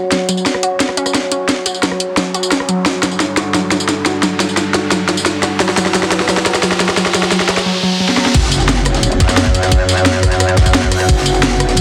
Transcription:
Already playing: analog synth pad F#4 C#5 F#5, riser
0.12 synth arpeggio sound F#3, snare, closed hi-hat, tambourine
0.29 synth arpeggio sound F#3, closed hi-hat, tambourine
0.37 tambourine
0.46 snare, closed hi-hat, tambourine
0.54 cross-stick
0.63 synth arpeggio sound F#4, closed hi-hat
0.80 snare, closed hi-hat, tambourine
0.89 cross-stick
0.97 synth arpeggio sound C#4, closed hi-hat, tambourine
1.06 cross-stick, tambourine
1.14 snare, closed hi-hat, tambourine
1.32 synth arpeggio sound C#4, closed hi-hat, tambourine
1.49 snare, closed hi-hat, tambourine
1.66 synth arpeggio sound F#4, closed hi-hat, tambourine
1.74 tambourine
1.83 synth arpeggio sound F#3, snare, closed hi-hat, tambourine
1.92 cross-stick
2.00 closed hi-hat
2.17 synth arpeggio sound F#3, snare, closed hi-hat, tambourine
2.34 synth arpeggio sound F#4, closed hi-hat, tambourine
2.43 tambourine
2.52 synth arpeggio sound C#4, snare, closed hi-hat, tambourine
2.60 cross-stick
2.69 synth arpeggio sound F#3, closed hi-hat, tambourine
2.86 synth arpeggio sound F#3, analog synth pad G3 D4 A4, snare, closed hi-hat, tambourine
3.03 synth arpeggio sound F#3, snare, closed hi-hat, tambourine
3.11 tambourine
3.20 snare, closed hi-hat, tambourine
3.37 synth arpeggio sound F#4, snare, closed hi-hat
3.54 synth arpeggio sound F#3, snare, closed hi-hat, tambourine
3.71 synth arpeggio sound F#3, snare, closed hi-hat, tambourine
3.80 tambourine
3.89 snare, closed hi-hat, tambourine
4.06 synth arpeggio sound F#4, snare, closed hi-hat, tambourine
4.23 synth arpeggio sound F#3, snare, closed hi-hat, tambourine
4.40 synth arpeggio sound F#3, snare, closed hi-hat, tambourine
4.49 tambourine
4.57 snare, closed hi-hat, tambourine
4.74 synth arpeggio sound F#4, snare, closed hi-hat
4.92 synth arpeggio sound F#3, snare, closed hi-hat, tambourine
5.09 synth arpeggio sound F#3, snare, closed hi-hat, tambourine
5.17 tambourine
5.26 snare, closed hi-hat, tambourine
5.43 synth arpeggio sound F#4, snare, closed hi-hat, tambourine
5.60 synth arpeggio sound F#3, analog synth pad B4, snare, closed hi-hat, tambourine
5.69 snare
5.77 synth arpeggio sound F#3, snare, closed hi-hat, tambourine
5.86 snare, tambourine
5.94 synth arpeggio sound F#3, snare, closed hi-hat, tambourine
6.03 snare
6.12 synth arpeggio sound F#3, snare, closed hi-hat
6.20 snare
6.29 synth arpeggio sound F#3, snare, closed hi-hat, tambourine
6.37 snare
6.46 synth arpeggio sound F#3, snare, closed hi-hat, tambourine
6.54 snare, tambourine
6.63 synth arpeggio sound F#3, snare, closed hi-hat, tambourine
6.72 snare
6.80 synth arpeggio sound F#3, snare, closed hi-hat, tambourine
6.89 snare
6.97 synth arpeggio sound F#3, snare, closed hi-hat, tambourine
7.06 snare
7.14 synth arpeggio sound F#3, snare, closed hi-hat, tambourine
7.23 snare, tambourine
7.32 synth arpeggio sound F#3, snare, closed hi-hat, tambourine
7.40 snare
7.49 synth arpeggio sound F#3, snare, closed hi-hat, tambourine
7.57 snare
7.66 synth arpeggio sound F#3
7.83 synth arpeggio sound F#3
8.00 synth arpeggio sound F#3
8.09 snare
8.17 synth arpeggio sound F#3, snare
8.26 snare
8.34 wobble bass F#1, analog synth pad F#4 C#5 F#5, kick, closed hi-hat, crash, ride, tambourine, impact
8.43 snare
8.52 closed hi-hat, ride, tambourine
8.60 tambourine
8.69 snare, closed hi-hat, ride, tambourine
8.77 ride
8.85 cross-stick, closed hi-hat, ride, tambourine
8.94 snare, closed hi-hat
9.03 closed hi-hat, ride, tambourine
9.12 closed hi-hat
9.20 wobble bass F#2, kick, snare, closed hi-hat, ride, tambourine
9.29 cross-stick, snare, tambourine
9.37 snare, closed hi-hat, ride, tambourine
9.46 kick
9.54 closed hi-hat, ride, tambourine
9.63 cross-stick, snare, closed hi-hat
9.72 kick, closed hi-hat, ride, tambourine
9.89 snare, closed hi-hat, ride, tambourine
9.97 ride, tambourine
10.05 snare, closed hi-hat, ride, tambourine
10.14 ride
10.23 kick, cross-stick, open hi-hat, ride, tambourine
10.32 snare, closed hi-hat
10.40 cross-stick, closed hi-hat, ride, tambourine
10.49 closed hi-hat
10.57 wobble bass F#2, kick, snare, closed hi-hat, ride, tambourine
10.66 kick, tambourine
10.73 snare, closed hi-hat, ride, tambourine
10.83 kick, ride
10.92 cross-stick, closed hi-hat, open hi-hat, tambourine
11.00 cross-stick, closed hi-hat
11.09 wobble bass F#1, analog synth pad B4, kick, closed hi-hat, ride, tambourine
11.18 snare
11.26 closed hi-hat, ride, tambourine
11.34 tambourine
11.43 snare, closed hi-hat, ride, tambourine
11.52 ride
11.60 cross-stick, closed hi-hat, ride, tambourine
11.69 snare, closed hi-hat
11.77 closed hi-hat, ride, tambourine

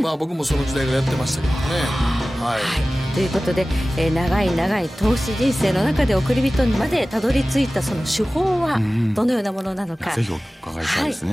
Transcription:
0.50 fingered electric bass C2, distorted electric guitar C3, tonewheel organ D#4 G4 C5 D#5, kick, open hi-hat
0.87 fingered electric bass C2, distorted electric guitar C3, tonewheel organ D#4 G4 C5 D5, open hi-hat
1.06 fingered electric bass D#2, distorted electric guitar D#3, tonewheel organ D#4 G4 C5 D#5, snare, open hi-hat
1.43 fingered electric bass C2, distorted electric guitar C3, tonewheel organ D#4 G4 C5 D#5, kick, open hi-hat
1.63 tonewheel organ D#4 G4 C5 D#5, open hi-hat
2.00 fingered electric bass A#1, distorted electric guitar A#2, tonewheel organ D#4 G4 C5 D#5, kick, open hi-hat
2.19 tonewheel organ D#4 G4 C5 D#5, snare, open hi-hat
2.57 tonewheel organ D#4 G4 C5 D#5, open hi-hat
2.76 fingered electric bass C2, distorted electric guitar C3, tonewheel organ D#4 G4 C5 D#5, kick, open hi-hat
3.14 fingered electric bass C2, distorted electric guitar C3, tonewheel organ D#4 G4 C5 D#5, open hi-hat
3.32 fingered electric bass D#2, distorted electric guitar D#3, tonewheel organ D#4 G4 C5 D5, snare, open hi-hat
3.70 fingered electric bass C2, distorted electric guitar C3, tonewheel organ D#4 G4 C5 D#5, kick, open hi-hat
3.89 tonewheel organ D#4 G4 C5 D5, open hi-hat
4.26 fingered electric bass A#1, distorted electric guitar A#2, tonewheel organ D#4 G4 C5 D#5, kick, open hi-hat
4.45 tonewheel organ D#4 G4 C5 D5, snare, open hi-hat
4.83 tonewheel organ D#4 G4 C5 D#5, open hi-hat
5.02 fingered electric bass C2, distorted electric guitar C3, tonewheel organ D#4 G4 C5 D5, kick, open hi-hat
5.39 fingered electric bass C2, distorted electric guitar C3, tonewheel organ D#4 G4 C5 D#5, open hi-hat
5.58 fingered electric bass D#2, distorted electric guitar D#3, tonewheel organ D#4 G4 C5 D5, snare, open hi-hat
5.95 fingered electric bass C2, distorted electric guitar C3, tonewheel organ D#4 G4 C5 D#5, kick, open hi-hat
6.16 tonewheel organ D#4 G4 C5 D#5, open hi-hat
6.54 fingered electric bass A#1, distorted electric guitar A#2, tonewheel organ D#4 G4 C5 D#5, kick, open hi-hat
6.73 tonewheel organ D#4 G4 C5 D#5, snare, open hi-hat
7.11 tonewheel organ D#4 G4 C5 D#5, open hi-hat
7.30 fingered electric bass C2, distorted electric guitar C3, tonewheel organ D#4 G4 C5 D#5, kick, open hi-hat
7.67 fingered electric bass C2, distorted electric guitar C3, tonewheel organ D#4 G4 C5 D#5, open hi-hat
7.86 fingered electric bass D#2, distorted electric guitar D#3, tonewheel organ D#4 G4 C5 D#5, snare, open hi-hat
8.24 fingered electric bass C2, distorted electric guitar C3, tonewheel organ D#4 G4 C5 D#5, kick, open hi-hat
8.43 tonewheel organ D#4 G4 C5 D#5, snare
8.81 fingered electric bass A#1, distorted electric guitar A#2, tonewheel organ D#4 G4 C5 D#5, high tom
9.00 fingered electric bass F#2, distorted electric guitar F#3, tonewheel organ D#4 G4 C5 D#5, mid tom
9.19 mid tom
9.37 tonewheel organ D#4 G4 C5 D#5, floor tom
9.47 floor tom

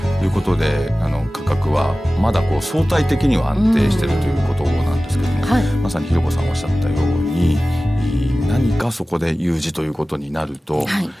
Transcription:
0.02 picked electric bass F#1, steel-string acoustic guitar F#3 A3 E4 G#4
0.18 steel-string acoustic guitar A3 E4 G#4
0.31 steel-string acoustic guitar F#3 A3 E4 G#4
0.47 picked electric bass G#1, steel-string acoustic guitar A3 E4 G#4
0.60 steel-string acoustic guitar F#3 A3 E4 G#4
0.89 picked electric bass A1
1.05 steel-string acoustic guitar A3 E4 G#4
1.35 steel-string acoustic guitar A3 E4 G#4
1.47 picked electric bass F#1, steel-string acoustic guitar F#3 A3 E4 G#4
1.62 steel-string acoustic guitar A3 E4 G#4
1.75 steel-string acoustic guitar F#3 A3 E4 G#4
2.04 picked electric bass E1, steel-string acoustic guitar F#3 A3 E4 G#4
2.34 picked electric bass F#1, steel-string acoustic guitar F#3 A3 E4 G#4
2.50 steel-string acoustic guitar A3 E4 G#4
2.62 steel-string acoustic guitar F#3 A3 E4 G#4
2.78 picked electric bass F#1, steel-string acoustic guitar A3 E4 G#4
2.91 picked electric bass F#1, steel-string acoustic guitar F#3 A3 E4 G#4
3.21 picked electric bass A1
3.36 steel-string acoustic guitar A3 E4 G#4
3.65 steel-string acoustic guitar A3 E4 G#4
3.77 picked electric bass G#1, steel-string acoustic guitar F#3 A3 E4 G#4
3.94 steel-string acoustic guitar A3 E4 G#4
4.07 picked electric bass E1, steel-string acoustic guitar F#3 A3 E4 G#4
4.36 picked electric bass F#1, steel-string acoustic guitar F#3 A3 E4 G#4
4.65 picked electric bass E1, steel-string acoustic guitar E3 B3 D4 G#4
4.81 steel-string acoustic guitar B3 D4 G#4
4.93 steel-string acoustic guitar E3 B3 D4 G#4
5.10 picked electric bass F#1, steel-string acoustic guitar B3 D4 G#4
5.22 steel-string acoustic guitar E3 B3 D4 G#4
5.52 picked electric bass G#1
5.67 steel-string acoustic guitar B3 D4 G#4
5.96 steel-string acoustic guitar B3 D4 G#4
6.09 picked electric bass E1, steel-string acoustic guitar E3 B3 D4 G#4
6.25 steel-string acoustic guitar B3 D4 G#4
6.38 steel-string acoustic guitar E3 B3 D4 G#4
6.67 picked electric bass F#1, steel-string acoustic guitar E3 B3 D4 G#4
6.96 picked electric bass E1, steel-string acoustic guitar E3 B3 D4 G#4
7.11 steel-string acoustic guitar B3 D4 G#4
7.25 steel-string acoustic guitar E3 B3 D4 G#4
7.41 picked electric bass E1, steel-string acoustic guitar B3 D4 G#4
7.54 picked electric bass E1, steel-string acoustic guitar E3 B3 D4 G#4
7.85 picked electric bass G#1
7.98 steel-string acoustic guitar B3 D4 G#4
8.13 picked electric bass B1
8.28 steel-string acoustic guitar B3 D4 G#4
8.41 picked electric bass F#1, steel-string acoustic guitar E3 B3 D4 G#4
8.57 steel-string acoustic guitar B3 D4 G#4
8.70 picked electric bass G#1, steel-string acoustic guitar E3 B3 D4 G#4

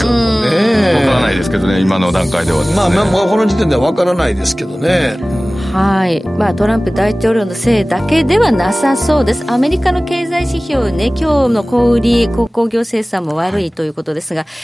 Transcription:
Already playing: analog synth bass C2, tine electric piano C3 A#3 F4 D5
0.25 analog synth bass D2
0.72 analog synth bass F2, tine electric piano C3 A#3 F4 D5
1.07 analog synth bass A#1, tine electric piano A#2 A#3 G4 D5
1.41 analog synth bass A#1, tine electric piano A#2 A#3 G4 D5
2.11 analog synth bass C2, tine electric piano A#2 A#3 G4 D5
2.45 analog synth bass G1, tine electric piano G3 D4 F4 A#4
3.00 analog synth bass A#1, tine electric piano G3 D4 F4 A#4
3.14 tine electric piano G3 D4 F4 A#4
3.47 analog synth bass D2, tine electric piano D3 C4 F4 E5
4.18 analog synth bass C2
4.38 tine electric piano D3 C4 F4 E5
4.87 analog synth bass C2, tine electric piano D3 C4 F4 E5
5.20 analog synth bass C2, tine electric piano C3 A#3 F4 D5
5.77 analog synth bass D2
6.24 analog synth bass F2, tine electric piano C3 A#3 F4 D5
6.59 analog synth bass A#1, tine electric piano A#2 A#3 G4 D5
6.93 analog synth bass A#1, tine electric piano A#2 A#3 G4 D5
7.63 analog synth bass C2, tine electric piano A#2 A#3 G4 D5
7.97 analog synth bass G1, tine electric piano G3 D4 F4 A#4
8.51 analog synth bass A#1, tine electric piano G3 D4 F4 A#4
8.66 tine electric piano G3 D4 F4 A#4
8.99 analog synth bass D2, tine electric piano D3 C4 F4 E5
9.70 analog synth bass C2
9.90 tine electric piano D3 C4 F4 E5
10.39 analog synth bass C2, tine electric piano D3 C4 F4 E5
10.72 analog synth bass C2, tine electric piano C3 A#3 F4 D5
11.29 analog synth bass D2
11.76 analog synth bass C2, tine electric piano C3 A#3 F4 D5
12.11 analog synth bass A#1, tine electric piano A#2 A#3 G4 D5

